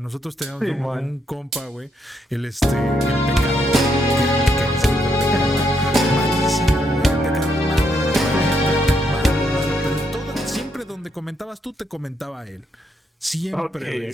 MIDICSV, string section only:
0, 0, Header, 1, 2, 480
1, 0, Start_track
1, 0, Key_signature, -5, "major"
1, 0, Tempo, 735294
1, 279, Time_signature, 6, 3, 24, 8
1, 8539, End_track
2, 0, Start_track
2, 0, Title_t, "String section"
2, 0, Program_c, 0, 48
2, 1970, Note_on_c, 0, 65, 70
2, 2188, Note_off_c, 0, 65, 0
2, 2210, Note_on_c, 0, 70, 81
2, 2436, Note_on_c, 0, 59, 60
2, 2436, Note_on_c, 0, 61, 60
2, 2439, Note_on_c, 0, 68, 84
2, 2444, Note_off_c, 0, 70, 0
2, 3131, Note_off_c, 0, 59, 0
2, 3131, Note_off_c, 0, 61, 0
2, 3156, Note_off_c, 0, 68, 0
2, 3160, Note_on_c, 0, 61, 52
2, 3163, Note_on_c, 0, 68, 79
2, 3852, Note_off_c, 0, 61, 0
2, 3854, Note_off_c, 0, 68, 0
2, 3883, Note_on_c, 0, 69, 71
2, 3892, Note_on_c, 0, 61, 49
2, 4420, Note_off_c, 0, 69, 0
2, 4578, Note_off_c, 0, 61, 0
2, 4856, Note_on_c, 0, 67, 64
2, 5070, Note_off_c, 0, 67, 0
2, 5092, Note_on_c, 0, 72, 74
2, 5324, Note_off_c, 0, 72, 0
2, 5331, Note_on_c, 0, 61, 58
2, 5331, Note_on_c, 0, 67, 59
2, 5331, Note_on_c, 0, 70, 85
2, 6017, Note_off_c, 0, 61, 0
2, 6017, Note_off_c, 0, 67, 0
2, 6043, Note_off_c, 0, 70, 0
2, 6049, Note_on_c, 0, 73, 78
2, 6050, Note_on_c, 0, 70, 64
2, 6051, Note_on_c, 0, 66, 62
2, 6737, Note_off_c, 0, 70, 0
2, 6738, Note_off_c, 0, 66, 0
2, 6763, Note_off_c, 0, 73, 0
2, 8539, End_track
0, 0, End_of_file